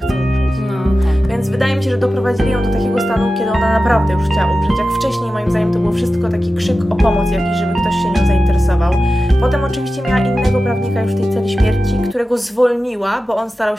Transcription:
Already playing: F5
0.08 C2 C3 G4 D#5
0.48 G4
0.85 C2 G3
1.24 G2
1.62 G2
2.01 G4
2.39 G1 G2 G3 A#3 F4 A#4 G5
2.78 F4
2.98 F5
3.16 G1 G3 G#5
3.54 D2 A#5
3.92 D3
4.31 A#4 A#5
4.69 A#1 A#2 A#4 C6
5.09 F4
5.46 A#1 F3
5.85 F2 A#2
6.23 G#2
6.62 G2
6.99 F1 F2 G#4 G#5, kick, closed hi-hat
7.38 F4 F5, closed hi-hat
7.75 F1 F3 A#5, closed hi-hat
8.15 C2 G2 G#5, snare, closed hi-hat
8.54 G#2, closed hi-hat
8.92 A#2 G#5, closed hi-hat
9.29 C2 C3 G4 G5, kick, closed hi-hat
9.69 G4, closed hi-hat
10.05 C2 G3 F5, closed hi-hat
10.37 G#5
10.44 G2 G5, snare, closed hi-hat
10.83 G2, closed hi-hat
11.22 G4, closed hi-hat
11.58 G1 G2 G3 A#3 F4 G5, kick, closed hi-hat
11.62 A#4
11.98 F4, closed hi-hat

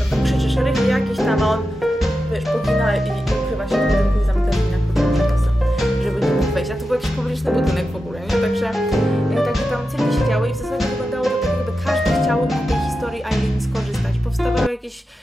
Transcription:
0.11 C2 D#3 G3 A3 C4, brush sweep, snare
0.57 C5
0.74 G2 A#4, kick, snare, hi-hat pedal
1.18 D#3 G3 A3 C4 G#4, muted upright bass stroke, snare
1.37 F2 A4, brush sweep, kick, snare
1.82 A#4, muted upright bass stroke
2.00 D#2 C5, kick, snare, hi-hat pedal
2.45 D5, snare
2.64 C2 D#5, brush sweep, kick, snare
3.10 G4
3.26 G#1, kick, snare, hi-hat pedal
3.31 C5
3.70 D#3 G3 A3 C4 D#5, snare
3.89 G1 D5, brush sweep, kick, snare
4.35 F4
4.52 A1, kick, snare, hi-hat pedal
4.56 A4
4.96 D3 F3 G#3 D4 C5, snare
5.15 A#1, brush sweep, kick, snare
5.19 D5
5.61 C5
5.78 C2 A#4, kick, snare, hi-hat pedal
6.21 D3 F3 G#3 C4 A4, snare
6.40 D2 G#4, brush sweep, kick, snare
7.03 D#2, kick, snare, hi-hat pedal
7.47 D#3 G3 A3 C4
7.66 F2, brush sweep, kick, snare
8.29 G2, kick, snare, hi-hat pedal
8.33 A#4
8.73 G#4, snare
8.91 A2 D#3 G3 A3 C4 A4, brush sweep, kick, snare
9.36 D5
9.54 C3 C#5, kick, snare, hi-hat pedal
9.98 D3 F3 G#3 D4 B4, snare
10.17 A#2, brush sweep, kick, snare
10.21 C5
10.60 F4, muted upright bass stroke
10.80 G#2, kick, snare, hi-hat pedal
10.85 G#4
11.23 C5, snare
11.42 F2 D5, brush sweep, kick, snare
11.86 D#5, snare
12.05 D#2 D3 F3 G#3 C4, kick, snare, hi-hat pedal
12.09 F5
12.49 G5, snare
12.68 D2 G#5, brush sweep, kick, snare
13.31 C2, kick, snare, hi-hat pedal
13.75 snare
13.94 A#1, brush sweep, kick, snare
14.39 F4
14.57 G#1 D3 F3 G#3 C4, kick, snare, hi-hat pedal
14.61 G#4

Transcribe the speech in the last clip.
On tam krzyczy, szeryfie jakieś tam, a on wiesz, pogina i, i ukrywa się w budynku i zamyka drzwi na klucz mu przed nosem, żeby nie mógł wejść. A to był jakiś publiczny budynek w ogóle, nie? Także, także tam cyrki się działy i w zasadzie wyglądało to tak, jakby każdy chciał na tej historii Eileen skorzystać. Powstawały jakieś,